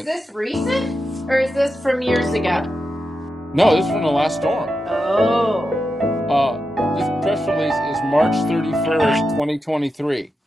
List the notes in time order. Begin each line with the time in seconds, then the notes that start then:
0.53 E2 A3 C#4 E4
2.07 E2 G#3 D4 F#4
3.62 A1 A3 C#4 E4 F#5
3.90 E5
4.16 D5
4.43 C#5
4.68 E5
4.91 D5
5.17 A1 G#3 B3 E4 C#5
5.72 B4
6.00 A1 G#3 B3 E4 E5
6.77 G#1 B3 D4 E4 G#5
7.01 F#5
7.23 E5
7.48 D5
7.70 A5
7.94 G#5
8.20 A1 A3 C#4 E4 F#5
8.73 E5
9.00 A1 A3 C#4 E4 A5